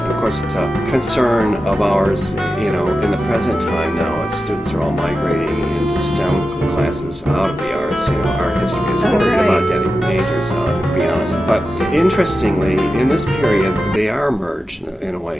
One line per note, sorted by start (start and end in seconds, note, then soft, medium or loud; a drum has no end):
0.00 0.20 A#1 medium
0.00 0.30 E4 medium
0.10 0.23 F3 medium
0.10 0.23 F4 medium
0.10 high bongo medium
0.10 high conga medium
0.10 high timbale medium
0.10 low timbale medium
0.26 0.71 D2 medium
0.26 0.53 A#3 medium
0.26 0.94 G4 loud
0.26 0.53 A#4 medium
0.26 high bongo soft
0.26 high conga soft
0.26 high timbale loud
0.43 high bongo medium
0.43 high conga soft
0.58 0.85 F3 medium
0.58 0.85 F4 medium
0.58 high bongo soft
0.58 high conga soft
0.75 1.51 A1 loud
0.75 high bongo soft
0.75 low bongo medium
0.75 high conga medium
0.75 high timbale loud
0.75 low timbale medium
0.91 1.05 A3 medium
0.91 1.08 F4 medium
0.91 1.05 A4 medium
0.91 high bongo soft
1.07 1.34 E3 medium
1.07 1.34 E4 medium
1.07 1.27 E4 medium
1.07 high bongo medium
1.07 high conga soft
1.07 high timbale medium
1.25 1.73 B3 medium
1.25 high conga soft
1.40 1.67 G3 medium
1.40 1.67 G4 medium
1.40 high bongo medium
1.40 high conga medium
1.40 high timbale medium
1.40 low timbale medium
1.56 2.02 D2 medium
1.56 high bongo loud
1.56 high conga soft
1.67 high bongo medium
1.72 1.86 F#4 medium
1.72 1.86 F#5 medium
1.72 high conga soft
1.72 high timbale loud
1.78 high bongo medium
1.88 2.15 C4 medium
1.88 2.16 C5 medium
1.88 low bongo medium
1.88 high conga soft
2.00 low bongo medium
2.05 2.81 G1 medium
2.05 high conga medium
2.05 high timbale medium
2.05 low timbale medium
2.10 low bongo medium
2.21 2.48 F#4 medium
2.21 2.49 F#5 medium
2.21 low bongo medium
2.21 high conga medium
2.21 high timbale medium
2.32 low bongo medium
2.38 2.57 F#4 loud
2.38 high bongo medium
2.38 high conga soft
2.38 high timbale medium
2.54 2.68 D4 medium
2.54 2.87 G4 medium
2.54 2.68 D5 medium
2.54 high conga soft
2.70 2.83 F#3 medium
2.70 2.84 F#4 medium
2.70 high bongo medium
2.70 high conga medium
2.70 high timbale medium
2.70 low timbale medium
2.86 3.32 D2 medium
2.86 3.13 B3 medium
2.86 3.02 E4 medium
2.86 3.13 B4 medium
2.86 high bongo soft
2.86 high conga soft
2.86 high timbale medium
3.03 3.21 F#4 medium
3.03 high bongo medium
3.03 high conga soft
3.19 3.46 G3 medium
3.19 3.54 G4 loud
3.19 3.46 F#5 medium
3.19 high bongo soft
3.19 high conga soft
3.35 4.11 E2 medium
3.35 high bongo soft
3.35 low bongo medium
3.35 high conga medium
3.35 high timbale medium
3.35 low timbale medium
3.52 3.65 D4 medium
3.52 3.70 A4 medium
3.52 3.65 D5 medium
3.52 high bongo soft
3.52 high conga medium
3.67 3.95 G3 medium
3.67 3.95 G4 medium
3.67 3.87 B4 loud
3.67 high bongo medium
3.67 high timbale medium
3.85 4.83 G4 loud
3.85 high conga soft
4.00 4.27 B3 medium
4.00 4.27 B4 medium
4.00 high bongo medium
4.00 high conga medium
4.00 high timbale medium
4.00 low timbale medium
4.16 4.62 A1 medium
4.16 high bongo soft
4.16 high conga soft
4.32 4.46 G4 medium
4.32 4.46 G5 medium
4.32 high bongo medium
4.32 high conga soft
4.32 high timbale medium
4.49 4.76 E4 medium
4.49 4.76 E5 medium
4.49 high bongo soft
4.49 high conga soft
4.65 5.41 D2 medium
4.65 high bongo soft
4.65 low bongo medium
4.65 high conga medium
4.65 high timbale medium
4.65 low timbale medium
4.81 5.08 F4 medium
4.81 5.08 F5 medium
4.81 high bongo soft
4.81 high conga medium
4.81 high timbale medium
4.98 5.18 D4 medium
4.98 high bongo medium
4.98 high conga soft
4.98 high timbale loud
5.14 5.28 C4 medium
5.14 5.49 E4 medium
5.14 5.28 C5 medium
5.14 high conga soft
5.31 5.44 F3 medium
5.31 5.44 F4 medium
5.31 high bongo medium
5.31 high conga medium
5.31 high timbale medium
5.31 low timbale medium
5.46 5.92 D2 medium
5.46 5.74 A3 medium
5.46 7.26 F4 medium
5.46 5.75 A4 medium
5.46 high bongo soft
5.46 high conga soft
5.46 high timbale loud
5.63 high bongo medium
5.63 high conga soft
5.80 6.07 F3 medium
5.80 6.07 F4 medium
5.80 high bongo soft
5.80 high conga soft
5.95 6.26 D2 loud
5.95 high bongo soft
5.95 low bongo medium
5.95 high conga loud
5.95 high timbale loud
5.95 low timbale medium
6.13 6.26 C4 medium
6.13 6.26 C5 medium
6.13 high bongo soft
6.13 high conga medium
6.28 6.41 D2 medium
6.28 6.39 D4 medium
6.28 6.39 F4 medium
6.28 6.39 A4 medium
6.28 low bongo loud
6.28 low conga medium
6.28 high timbale loud
6.60 6.73 D2 loud
6.60 6.71 D4 loud
6.60 6.71 F4 medium
6.60 6.72 A4 loud
6.60 low bongo loud
6.60 low conga loud
6.60 high timbale medium
6.77 6.89 D2 medium
6.77 6.88 D4 medium
6.77 6.88 F4 medium
6.77 6.88 A4 medium
6.77 low bongo loud
6.77 low conga loud
6.77 high timbale loud
7.25 7.38 D2 loud
7.25 7.36 D4 medium
7.25 7.37 F4 medium
7.25 7.37 A4 medium
7.25 low bongo loud
7.25 low conga loud
7.25 high timbale loud
7.44 7.51 E4 medium
7.59 7.90 C4 loud
7.59 high bongo medium
7.59 high conga soft
7.59 high timbale loud
7.75 8.02 A3 medium
7.75 8.02 A4 medium
7.75 8.02 C5 medium
7.75 high bongo soft
7.75 high conga soft
7.91 8.10 E4 loud
7.91 high bongo medium
7.91 high conga loud
7.91 high timbale medium
7.91 low timbale medium
8.07 8.52 C2 loud
8.07 8.21 A3 medium
8.07 8.24 C4 medium
8.07 8.21 A4 medium
8.07 8.21 C5 medium
8.07 high conga soft
8.07 low conga medium
8.07 high timbale medium
8.23 8.37 F3 medium
8.23 8.42 D4 medium
8.23 8.37 F4 medium
8.23 8.37 F5 medium
8.23 high bongo medium
8.23 high conga soft
8.23 low conga medium
8.40 8.66 A3 medium
8.40 8.74 E4 loud
8.40 8.67 A4 medium
8.40 8.67 C5 medium
8.40 high bongo soft
8.40 high conga soft
8.40 high timbale medium
8.55 9.31 B1 medium
8.55 high bongo soft
8.55 low bongo medium
8.55 high conga loud
8.55 high timbale loud
8.55 low timbale medium
8.72 8.86 D#3 medium
8.72 8.86 D#4 medium
8.72 9.04 F4 loud
8.72 8.86 D#5 medium
8.72 high bongo soft
8.72 high conga medium
8.88 9.15 D#3 medium
8.88 9.15 D#4 medium
8.88 9.15 D#5 medium
8.88 high bongo medium
8.88 high conga soft
8.88 high timbale medium
9.04 9.12 F#4 medium
9.04 high bongo soft
9.04 high conga soft
9.20 9.47 F#3 medium
9.20 9.47 F#4 medium
9.20 9.39 G#4 loud
9.20 9.47 A4 medium
9.20 high bongo medium
9.20 high conga loud
9.20 high timbale medium
9.20 low timbale medium
9.37 9.67 F#2 medium
9.37 9.86 A4 loud
9.37 high conga soft
9.53 9.66 F#3 medium
9.53 9.67 F#4 medium
9.53 9.67 A4 medium
9.53 high bongo medium
9.53 high conga soft
9.53 high timbale medium
9.69 9.84 B1 medium
9.69 9.96 F#3 medium
9.69 9.96 F#4 medium
9.69 9.96 A4 medium
9.69 high bongo soft
9.69 high conga soft
9.85 10.61 A#1 medium
9.85 high bongo soft
9.85 low bongo medium
9.85 high conga medium
9.85 high timbale medium
9.85 low timbale medium
10.01 10.28 C#3 medium
10.01 10.29 C#4 medium
10.01 10.09 F#4 medium
10.01 10.29 C#5 medium
10.01 high bongo soft
10.01 high timbale medium
10.18 10.52 C#4 loud
10.18 high bongo medium
10.18 high conga soft
10.18 high timbale medium
10.34 10.61 F3 medium
10.34 10.61 F4 medium
10.34 10.61 G#4 medium
10.34 high bongo soft
10.34 high conga soft
10.50 10.66 F4 loud
10.50 high bongo medium
10.50 high conga medium
10.50 high timbale medium
10.50 low timbale medium
10.66 11.12 F2 medium
10.66 10.80 F3 medium
10.66 10.82 C4 medium
10.66 10.80 F4 medium
10.66 10.80 G#4 medium
10.66 high conga soft
10.66 low conga medium
10.66 high timbale loud
10.83 10.96 C#3 medium
10.83 10.98 C#4 medium
10.83 10.96 C#4 medium
10.83 10.97 C#5 medium
10.83 high bongo medium
10.83 high conga soft
10.83 low conga medium
10.98 11.25 F3 medium
10.98 11.34 D#4 loud
10.98 11.26 F4 medium
10.98 11.26 G#4 medium
10.98 high bongo soft
10.98 high conga soft
10.98 high timbale medium
11.15 11.91 E2 medium
11.15 high bongo soft
11.15 low bongo medium
11.15 high conga medium
11.15 high timbale loud
11.15 low timbale medium
11.31 11.44 D3 medium
11.31 11.45 D4 medium
11.31 11.67 E4 medium
11.31 11.45 D5 medium
11.31 high bongo soft
11.31 high conga medium
11.47 11.74 D3 medium
11.47 11.74 D4 medium
11.47 11.75 D5 medium
11.47 high bongo medium
11.47 high conga soft
11.47 high timbale medium
11.64 11.80 F4 medium
11.64 high bongo soft
11.64 high conga soft
11.80 12.07 G3 medium
11.80 11.88 G4 loud
11.80 12.07 G4 medium
11.80 12.07 A#4 medium
11.80 high bongo medium
11.80 high conga loud
11.80 high timbale loud
11.80 low timbale medium
11.96 12.27 A1 loud
11.96 12.42 A4 medium
11.96 high conga soft
12.12 12.26 E3 medium
12.12 12.26 E4 medium
12.12 12.26 G4 medium
12.12 high bongo medium
12.12 high conga soft
12.12 high timbale medium
12.28 12.44 C#2 medium
12.28 12.55 E3 medium
12.28 12.56 E4 medium
12.28 12.56 G4 medium
12.28 high bongo soft
12.28 high conga soft
12.45 13.21 D2 loud
12.45 high bongo soft
12.45 low bongo medium
12.45 high conga medium
12.45 high timbale medium
12.45 low timbale medium
12.60 12.88 D3 medium
12.60 12.88 D4 medium
12.60 12.88 D5 medium
12.60 high bongo soft
12.60 high conga medium
12.60 high timbale medium
12.77 12.93 F4 loud
12.77 high bongo medium
12.77 high conga soft
12.77 high timbale loud
12.94 13.21 F3 medium
12.94 13.21 F4 medium
12.94 13.10 G4 medium
12.94 13.21 A4 medium
12.94 high bongo soft
12.94 high conga soft
13.10 13.18 A4 medium
13.10 high bongo medium
13.10 high conga loud
13.10 high timbale medium
13.10 low timbale medium
13.26 13.72 A1 medium
13.26 13.40 F3 medium
13.26 13.40 F4 medium
13.26 13.40 A4 medium
13.26 13.43 A#4 medium
13.26 high conga soft
13.26 low conga medium
13.26 high timbale loud
13.42 13.56 D3 medium
13.42 13.56 D4 medium
13.42 13.63 C5 loud
13.42 13.56 D5 medium
13.42 high bongo medium
13.42 high conga soft
13.42 low conga medium
13.59 13.86 F3 medium
13.59 13.86 F4 medium
13.59 13.86 A4 medium
13.59 13.77 A4 loud
13.59 high bongo soft
13.59 high conga soft
13.59 high timbale medium
13.76 13.96 G#1 loud
13.76 13.92 C5 medium
13.76 high bongo soft
13.76 low bongo medium
13.76 high conga medium
13.76 high timbale loud
13.76 low timbale medium
13.92 13.96 C3 medium
13.92 13.96 C4 medium
13.92 13.96 C5 medium
13.92 high bongo soft
13.92 high conga medium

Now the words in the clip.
And of course, it's a concern of ours, you know, in the present time now, as students are all migrating into STEM classes out of the arts. You know, art history is Oh, worried right. about getting majors, uh, to be honest. But interestingly, in this period. they are merged in a, in a way.